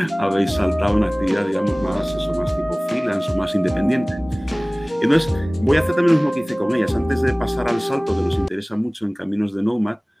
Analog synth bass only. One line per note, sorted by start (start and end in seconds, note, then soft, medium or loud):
0.49 0.85 D#2 loud
0.89 1.25 A#1 medium
1.68 2.05 G#1 medium
2.09 2.69 G#1 loud
4.09 4.50 C2 loud
4.49 4.85 G#1 medium
5.14 5.27 F#1 medium
5.28 5.89 F2 loud
6.89 7.29 D#2 loud
7.28 7.65 A#1 medium
8.09 8.45 E2 medium